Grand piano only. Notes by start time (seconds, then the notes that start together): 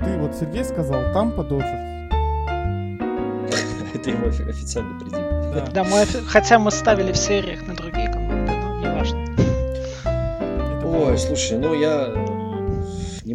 Already playing: C#5
0.01 A#3 C4 C#4 E4
0.57 C4 C5
0.93 D4 D5
1.60 F4 F5
2.11 A4 A5
2.47 F4 F5
3.00 A#3 B3 D#4 F#4
3.17 C#4 C#5
3.43 C#5
3.53 D#4 D#5
4.07 G#3 B3 D#4 F4
4.76 B3 B4
5.13 D4 D5
5.83 D#4 D#5
6.36 G4 G5
6.72 D#4 D#5
6.88 G3 A#3 D4 F4 D5
7.16 D5
7.26 D#4 D#5
7.94 F4 F5
8.30 G#3 C4 D4 F4
8.48 G#4 G#5
8.83 G#3 C4 D4 F4 F5
9.00 A#3 A#4
9.37 C4 C5
10.06 E4 E5
10.40 G3 B3 D4 E4
10.59 D4 D5
10.93 G3 B3 D4 E4
11.12 C4 C5
11.63 B3 B4
12.15 A3 A4
12.52 G3 G4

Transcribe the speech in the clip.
ты, вот Сергей сказал Тампа Доджерс. Это его официальный предикт. Да. да, мы, хотя мы ставили в сериях на другие команды, но неважно. Это Ой, было... слушай, ну я э, не